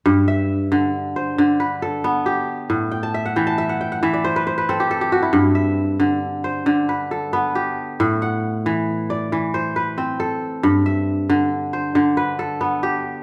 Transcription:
X:1
M:12/8
L:1/16
Q:3/8=91
K:G
V:1 name="Kora"
z2 e6 z2 c4 B2 A4 G4- | G2 g a e f g a e f g f e d c B c B A G A G F E- | E z e6 z2 c4 B2 A4 G4- | G2 f6 z2 d4 c2 B4 A4- |
A2 e6 z2 c4 B2 A4 G4 |]
V:2 name="Kora" clef=bass
G,,4 z2 D,4 z2 D,4 z2 B,4 z2 | A,,4 z2 E,4 z2 E,4 z2 C4 z2 | G,,4 z2 D,4 z2 D,4 z2 B,4 z2 | A,,4 z2 E,4 z2 E,4 z2 C4 z2 |
G,,4 z2 D,4 z2 D,4 z2 B,4 z2 |]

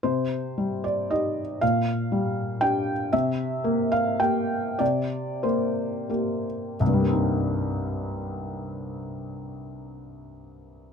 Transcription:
X:1
M:3/4
L:1/8
Q:1/4=97
K:Cm
V:1 name="Felt piano"
c3 d e2 | f4 g2 | =e3 f g2 | d2 c3 z |
[C,,G,,G,B,CE]6- | [C,,G,,G,B,CE]6 |]
V:2 name="Felt piano"
C,2 G,2 [EG]2 | B,,2 G,2 [DG]2 | C,2 B,2 [B,G]2 | C,2 B,2 [B,G]2 |
z6 | z6 |]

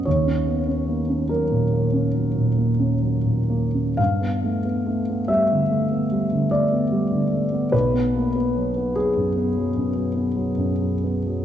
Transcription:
X:1
M:9/8
L:1/16
Q:3/8=48
K:D#m
V:1 name="Grand piano"
c6 A12 | =f6 =e6 =d6 | B6 G12 |]
V:2 name="Grand piano"
D,, C B, C A, C F, A,, A, C F, A,, A, C F, A,, A, C | =G,, B, =A, B, A, B, =G, =D, A, B, G, D, A, B, G, D, A, B, | B,,, B, A, B, F, B, F, F,, B, F, F,, F, B, F, F,, F, B, F, |]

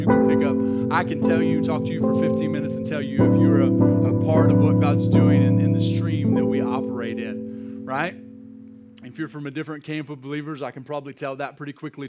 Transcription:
X:1
M:4/4
L:1/16
Q:"Swing 16ths" 1/4=77
K:Dmix
V:1 name="Reed electric piano"
[A,CGB]4 z2 [A,CGB]2 z2 [A,CGc]4 z2 | [A,,F,CDEB]2 z [A,,F,CDEB]2 z [A,,F,CDEB]2 z2 [A,,F,CDEB]4 z2 | [A,CGB]16 |]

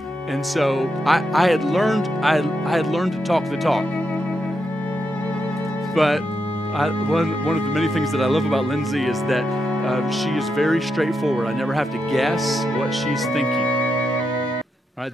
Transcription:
X:1
M:6/8
L:1/8
Q:3/8=41
K:C#m
V:1 name="Cello"
F6 | E3 A3 | G6 | F3 G z2 |
[K:Alyd] A2 B c2 B |]
V:2 name="Cello"
z G,3 G,2 | A, A,3 A,2 | z ^B,3 B,2 | E E3 E2 |
[K:Alyd] E3 D3 |]
V:3 name="Cello" clef=bass
z E,3 E,2 | F, F,3 F,2 | z G,3 G,2 | G, G,3 G,2 |
[K:Alyd] A,3 B,3 |]
V:4 name="Cello" clef=bass
C,3 C,3 | C,3 C,3 | G,,3 G,,3 | C,3 C,3 |
[K:Alyd] C,3 B,,3 |]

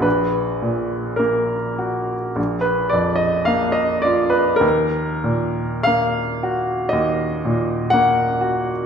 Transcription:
X:1
M:4/4
L:1/16
Q:1/4=53
K:Ebm
V:1 name="Grand piano"
c4 B4- B c =d e f e d c | B4 f4 e4 g4 |]
V:2 name="Grand piano" clef=bass
B,,,2 B,,2 B,2 G2 B,,,2 F,,2 B,2 F2 | E,,2 B,,2 B,2 G2 E,,2 B,,2 B,2 G2 |]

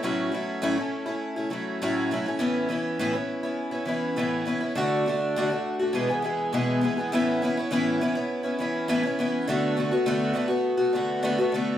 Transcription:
X:1
M:4/4
L:1/16
Q:1/4=102
K:A
V:1 name="Twelve-string acoustic guitar"
[A,,F,A,CE]2 [F,A,CE]2 [A,,F,A,CE] [A,CE]2 [A,CE]2 [A,CE] [F,A,CE]2 [A,,F,A,CE]2 [F,A,CE] [A,CE] | [A,,E,B,CE]2 [E,B,CE]2 [A,,E,B,CE] [B,CE]2 [B,CE]2 [B,CE] [E,B,CE]2 [A,,E,B,CE]2 [E,B,CE] [B,CE] | [D,A,DF]2 [D,A,DF]2 [D,A,DF] [A,DF]2 [A,DF] [E,,B,,E,G,B,G] [E,G,B,G] [E,G,B,G]2 [E,,B,,E,G,B,G]2 [E,G,B,G] [E,G,B,G] | [A,,E,B,CE]2 [E,B,CE] [B,CE] [A,,E,B,CE]2 [E,B,CE] [B,CE]2 [B,CE] [E,B,CE]2 [A,,E,B,CE] [B,CE] [E,B,CE]2 |
[D,A,B,F]2 [D,A,B,F] [A,B,F] [D,A,B,F]2 [D,A,B,F] [A,B,F]2 [A,B,F] [D,A,B,F]2 [D,A,B,F] [A,B,F] [D,A,B,F]2 |]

